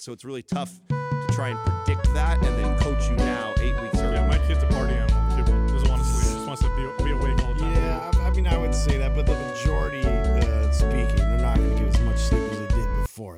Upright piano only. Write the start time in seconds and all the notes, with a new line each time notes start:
2.41 B3 D4 F#4 B4
3.17 B3 D4 F#4 B4
3.94 A3 C#4 F#4 A4
4.15 A3 C#4 F#4 A4
4.70 A3 C#4 F#4 A4
5.46 A3 C#4 E4 A4
6.22 A3 C#4 E4 A4
6.98 B3 E4 G#4 B4
7.19 B3 E4 G#4 B4
7.75 B3 E4 G#4 B4
8.50 B3 D4 F#4 B4
9.27 B3 D4 F#4 B4
10.03 A3 C#4 F#4 A4
10.25 A3 C#4 F#4 A4
10.80 A3 C#4 F#4 A4
11.56 A3 C#4 E4 A4
12.32 A3 C#4 E4 A4